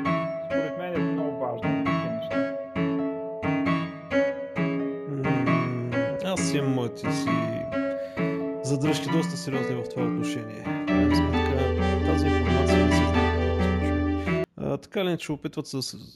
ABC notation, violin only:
X:1
M:4/4
L:1/8
Q:1/4=133
K:E
V:1 name="Violin"
c' z6 z | c' z6 z | c' z6 z | c' z6 z |
c' z6 z | b z6 z | [K:Em] e b a z4 z | e b a z4 z |]